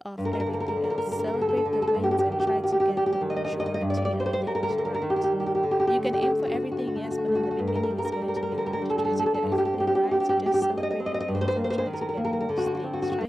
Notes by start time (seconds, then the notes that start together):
0.18 G2
0.25 A#4
0.33 A#4
0.40 A#4
0.47 D3
0.53 A#4
0.60 A#4
0.68 A#4
0.76 D3
0.84 A#4
0.90 A#4
0.98 A#4
1.06 G3
1.12 A#4
1.19 A#4
1.27 A#4
1.34 D3
1.41 A4
1.49 A4
1.57 A4
1.65 D3
1.73 A4
1.82 A4
1.88 A4
1.95 G2
2.04 G4
2.11 G4
2.19 G4
2.26 D#3
2.32 G4
2.40 G4
2.47 G4
2.55 D#3
2.63 G4
2.72 G4
2.80 G4
2.89 G3
2.97 G4
3.06 G4
3.12 G4
3.21 D#3
3.30 D#5
3.36 D#5
3.45 D#5
3.52 D#3
3.60 D#5
3.66 D#5
3.74 D#5
3.81 G2
3.90 D5
3.97 D5
4.05 D5
4.13 G3
4.20 C5
4.26 C5
4.33 C5
4.40 G3
4.47 A#4
4.55 A#4
4.63 A#4
4.70 D3
4.78 A#4
4.85 A#4
4.94 A#4
5.02 D#3
5.10 G4
5.16 G4
5.24 G4
5.32 G3
5.40 G4
5.46 G4
5.55 G4
5.63 D3
5.71 G4
5.80 G4
5.87 G4
5.98 A3
6.04 G4
6.13 G4
6.22 G4
6.30 A3
6.39 F#4
6.47 F#4
6.54 F#4
6.62 D4
6.71 F#4
6.78 F#4
6.87 F#4
6.96 A3
7.04 F#4
7.11 F#4
7.18 F#4
7.28 A3
7.35 F#4
7.43 F#4
7.51 F#4
7.59 G2
7.67 A#4
7.75 A#4
7.83 A#4
7.90 G3
7.98 A#4
8.05 A#4
8.12 A#4
8.22 G3
8.28 A#4
8.36 A#4
8.43 A#4
8.52 D3
8.58 A#4
8.66 A#4
8.73 A#4
8.82 G3
8.90 A4
8.98 A4
9.05 A4
9.11 G3
9.19 A4
9.26 A4
9.34 A4
9.43 G2
9.52 G4
9.58 G4
9.65 G4
9.73 C4
9.80 G4
9.87 G4
9.95 G4
10.04 C4
10.11 G4
10.20 G4
10.29 G4
10.37 G3
10.46 G4
10.54 G4
10.62 G4
10.69 C4
10.78 D#5
10.83 D#5
10.91 D#5
11.00 C4
11.06 D#5
11.14 D#5
11.21 D#5
11.28 G2
11.35 C5
11.41 C5
11.48 C5
11.56 A#3
11.64 C5
11.70 C5
11.78 C5
11.86 D#3
11.93 A#4
12.01 A#4
12.09 A#4
12.17 A#3
12.25 A#4
12.33 A#4
12.40 A#4
12.49 D3
12.57 F#4
12.66 F#4
12.75 F#4
12.83 C4
12.93 F#4
13.02 F#4
13.12 F#4
13.21 G2